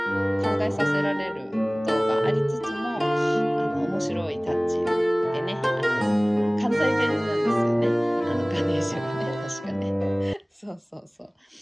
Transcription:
Already playing: twelve-string acoustic guitar A#4
0.05 bass clarinet G2, nylon-string guitar G3
0.43 nylon-string guitar G4, twelve-string acoustic guitar A4
0.78 bass clarinet D3, nylon-string guitar D4, twelve-string acoustic guitar A#4
1.16 nylon-string guitar G4
1.51 bass clarinet A2, nylon-string guitar A3
1.88 nylon-string guitar E4, twelve-string acoustic guitar A4
2.23 bass clarinet C#3, nylon-string guitar A3
2.60 nylon-string guitar E4, twelve-string acoustic guitar G4
2.96 nylon-string guitar D3, bass clarinet D3
3.00 twelve-string acoustic guitar F4
3.34 nylon-string guitar A3
3.70 bass clarinet F#2, nylon-string guitar D3
3.89 bass clarinet A2
4.08 bass clarinet G2, nylon-string guitar A3
4.26 bass clarinet F2
4.45 bass clarinet F2, nylon-string guitar F3
4.84 nylon-string guitar C4 F4 A4, twelve-string acoustic guitar A4
5.22 bass clarinet C3, nylon-string guitar C3
5.62 nylon-string guitar C4 F4 A4, twelve-string acoustic guitar C5
5.83 twelve-string acoustic guitar A#4
5.97 bass clarinet G#2, nylon-string guitar G#3
6.01 twelve-string acoustic guitar G#4
6.36 nylon-string guitar D#4 G#4 C5
6.70 bass clarinet G#2, nylon-string guitar D#3, accordion A#4
7.08 nylon-string guitar D#4 G#4 C5, accordion G#4
7.45 bass clarinet A#2, nylon-string guitar A#3, accordion G4
7.81 nylon-string guitar D4 A#4 D5, accordion F4
8.17 bass clarinet G2, nylon-string guitar F3, accordion E4
8.53 nylon-string guitar D4 A#4 D5, accordion E4
8.90 bass clarinet C3, nylon-string guitar C4
9.26 nylon-string guitar G4 C5 E5
9.63 bass clarinet G2, nylon-string guitar G3
10.00 nylon-string guitar G4 C5 E5

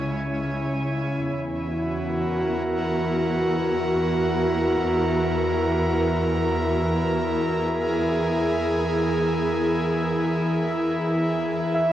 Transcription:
Already playing: cello section C#2, analog synth pad C#3 C#4 E4 C#5, synth texture G#5
1.26 cello section E2, analog synth pad E3, synth drone E3, synth texture E4
1.61 analog synth pad F#4
1.97 analog synth pad A#4
7.40 analog synth pad G#4
11.74 cello section E2, soft synth lead E5

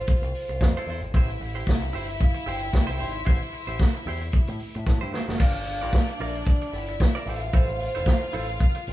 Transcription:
Already playing: violin section F4 F5, vibraphone C5
0.07 muted clean electric guitar stroke, kick, closed hi-hat
0.22 picked electric bass C2, muted clean electric guitar stroke, closed hi-hat
0.35 open hi-hat
0.49 picked electric bass C2, muted clean electric guitar stroke, closed hi-hat
0.61 picked electric bass F2, muted clean electric guitar stroke, kick, snare
0.77 clean electric guitar E4 A4 C5, closed hi-hat
0.86 picked electric bass E2, clean electric guitar E4 A4 C5, open hi-hat
1.01 picked electric bass G#1, muted clean electric guitar stroke, closed hi-hat
1.13 picked electric bass A1, violin section E4 E5, clean electric guitar E4 G4 C5, kick, closed hi-hat
1.30 muted clean electric guitar stroke, closed hi-hat
1.40 picked electric bass A1, muted clean electric guitar stroke, open hi-hat
1.55 clean electric guitar E4 G4 C5, closed hi-hat
1.67 picked electric bass C2, kick, snare
1.82 muted clean electric guitar stroke, closed hi-hat
1.93 picked electric bass G1, clean electric guitar E4 G4 C5, vibraphone E5, open hi-hat
2.09 muted clean electric guitar stroke, closed hi-hat
2.20 vibraphone F5, kick, closed hi-hat
2.35 muted clean electric guitar stroke, closed hi-hat
2.46 picked electric bass G1, clean electric guitar E4 G4 C5, vibraphone G5, open hi-hat
2.61 muted clean electric guitar stroke, closed hi-hat
2.72 picked electric bass C2, muted clean electric guitar stroke, kick, snare
2.87 clean electric guitar E4 G4 C5, closed hi-hat
2.99 picked electric bass G#1, clean electric guitar E4 G4 C5, vibraphone C6, open hi-hat
3.13 muted clean electric guitar stroke, closed hi-hat
3.25 picked electric bass A1, clean electric guitar E4 G4 C5, kick, closed hi-hat
3.41 muted clean electric guitar stroke, closed hi-hat
3.53 muted clean electric guitar stroke, open hi-hat
3.67 picked electric bass A1, clean electric guitar E4 G4 C5, closed hi-hat
3.80 kick, snare
3.94 muted clean electric guitar stroke, closed hi-hat
4.05 picked electric bass E2, clean electric guitar E4 G4 C5, open hi-hat
4.22 muted clean electric guitar stroke, closed hi-hat
4.32 muted clean electric guitar stroke, kick, closed hi-hat
4.47 picked electric bass A2, muted clean electric guitar stroke, closed hi-hat
4.59 open hi-hat
4.74 picked electric bass A2, muted clean electric guitar stroke, closed hi-hat
4.87 picked electric bass A2, muted clean electric guitar stroke, kick, snare
5.01 picked electric bass G2, clean electric guitar E4 G4 C5
5.12 clean electric guitar E4 G4 C5, snare
5.28 picked electric bass F#1, snare
5.38 picked electric bass G1, violin section D4 D5, clean electric guitar F4 A#4 D5, vibraphone F5, kick, crash
5.54 muted clean electric guitar stroke, closed hi-hat
5.66 muted clean electric guitar stroke, open hi-hat
5.81 picked electric bass A1, clean electric guitar F4 A#4 D5, closed hi-hat
5.93 kick, snare
6.07 muted clean electric guitar stroke, closed hi-hat
6.19 picked electric bass A#1, clean electric guitar F4 A#4 D5, vibraphone E5, open hi-hat
6.35 muted clean electric guitar stroke, closed hi-hat
6.45 vibraphone D5, muted clean electric guitar stroke, kick, closed hi-hat
6.61 muted clean electric guitar stroke, closed hi-hat
6.73 picked electric bass G1, violin section E4 E5, open hi-hat
6.88 muted clean electric guitar stroke, closed hi-hat
7.00 muted clean electric guitar stroke, kick, snare
7.15 clean electric guitar F4 A#4 D5, closed hi-hat
7.26 picked electric bass A1, clean electric guitar E4 A4 C5, violin section F4 F5, vibraphone E5, open hi-hat
7.42 muted clean electric guitar stroke, closed hi-hat
7.53 picked electric bass A1, clean electric guitar E4 A4 C5, vibraphone C5, kick, closed hi-hat
7.69 muted clean electric guitar stroke, closed hi-hat
7.80 muted clean electric guitar stroke, open hi-hat
7.95 picked electric bass F1, clean electric guitar E4 A4 C5, closed hi-hat
8.06 kick, snare
8.21 muted clean electric guitar stroke, closed hi-hat
8.32 picked electric bass A1, clean electric guitar E4 A4 C5, open hi-hat
8.48 muted clean electric guitar stroke, closed hi-hat
8.59 muted clean electric guitar stroke, kick, closed hi-hat
8.75 muted clean electric guitar stroke, closed hi-hat
8.87 picked electric bass A1, open hi-hat

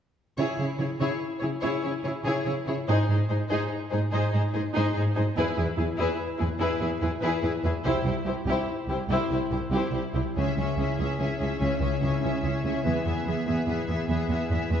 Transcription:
0.37 cello section C#3, viola section E4, violin section G#4 C#5, triangle
0.58 cello section C#3, viola section E4, violin section G#4 C#5
0.78 cello section C#3, viola section E4, violin section G#4 C#5
0.99 cello section C#3, viola section E4, violin section G#4 C#5
1.40 cello section C#3, viola section E4, violin section G#4 C#5
1.61 cello section C#3, viola section E4, violin section G#4 C#5
1.83 cello section C#3, viola section E4, violin section G#4 C#5
2.03 cello section C#3, viola section E4, violin section G#4 C#5
2.25 cello section C#3, viola section E4, violin section G#4 C#5
2.45 cello section C#3, viola section E4, violin section G#4 C#5
2.66 cello section C#3, viola section E4, violin section G#4 C#5
2.87 cello section G#2, viola section D#4, violin section G#4 C5
3.09 cello section G#2, viola section D#4, violin section G#4 C5
3.29 cello section G#2, viola section D#4, violin section G#4 C5
3.49 cello section G#2, viola section D#4, violin section G#4 C5
3.90 cello section G#2, viola section D#4, violin section G#4 C5
4.12 cello section G#2, viola section D#4, violin section G#4 C5
4.33 cello section G#2, viola section D#4, violin section G#4 C5
4.54 cello section G#2, viola section D#4, violin section G#4 C5
4.74 cello section G#2, viola section D#4, violin section G#4 C5
4.94 cello section G#2, viola section D#4, violin section G#4 C5
5.15 cello section G#2, viola section D#4, violin section G#4 C5
5.37 cello section E2, viola section E4, violin section G#4 B4
5.57 cello section E2, viola section E4, violin section G#4 B4
5.77 cello section E2, viola section E4, violin section G#4 B4
5.98 cello section E2, viola section E4, violin section G#4 B4
6.39 cello section E2, viola section E4, violin section G#4 B4
6.59 cello section E2, viola section E4, violin section G#4 B4
6.80 cello section E2, viola section E4, violin section G#4 B4
7.01 cello section E2, viola section E4, violin section G#4 B4
7.22 cello section E2, viola section E4, violin section G#4 B4
7.42 cello section E2, viola section E4, violin section G#4 B4
7.63 cello section E2, viola section E4, violin section G#4 B4
7.84 cello section C2, viola section E4, violin section G4 C5
8.05 cello section C2, viola section E4, violin section G4 C5
8.26 cello section C2, viola section E4, violin section G4 C5
8.46 cello section C2, viola section E4, violin section G4 C5
8.88 cello section C2, viola section E4, violin section G4 C5
9.09 cello section C2, viola section E4, violin section G4 C5
9.31 cello section C2, viola section E4, violin section G4 C5
9.50 cello section C2, viola section E4, violin section G4 C5
9.71 cello section C2, viola section E4, violin section G4
9.75 violin section C5
9.92 cello section C2, viola section E4, violin section G4 C5
10.14 cello section C2, viola section E4, violin section G4 C5
10.35 cello section C#2, harp C#3, viola section C#4, violin section G#4 E5
10.56 cello section C#2, harp G#3, viola section C#4, violin section G#4 E5
10.77 cello section C#2, viola section C#4, harp E4, violin section G#4 E5
10.98 cello section C#2, viola section C#4, violin section G#4 E5, harp G#4
11.18 cello section C#2, viola section C#4, violin section G#4 E5, harp C#5
11.39 cello section C#2, viola section C#4, violin section G#4 E5, harp G#4
11.59 cello section C#2, harp C#3, viola section C#4, violin section G#4 E5
11.81 cello section C#2, harp G#3, viola section C#4, violin section G#4 E5
12.01 cello section C#2, viola section C#4, harp E4, violin section G#4 E5
12.22 cello section C#2, viola section C#4, violin section G#4 E5, harp G#4
12.42 cello section C#2, viola section C#4, violin section G#4 E5, harp C#5
12.64 cello section C#2, viola section C#4, violin section G#4 E5, harp G#4
12.85 cello section E2, harp E3, viola section B3, violin section G#4 E5
13.05 cello section E2, harp B3, viola section B3, violin section G#4 E5
13.26 cello section E2, viola section B3, harp E4, violin section G#4 E5
13.47 cello section E2, viola section B3, violin section G#4 E5, harp G#4
13.67 cello section E2, viola section B3, violin section G#4 E5, harp B4
13.87 cello section E2, viola section B3, violin section G#4 E5, harp G#4
14.08 cello section E2, harp E3, viola section B3, violin section G#4 E5
14.29 cello section E2, viola section B3, harp B3, violin section G#4 E5
14.50 cello section E2, viola section B3, harp E4, violin section G#4 E5
14.71 cello section E2, viola section B3, violin section G#4 E5, harp G#4

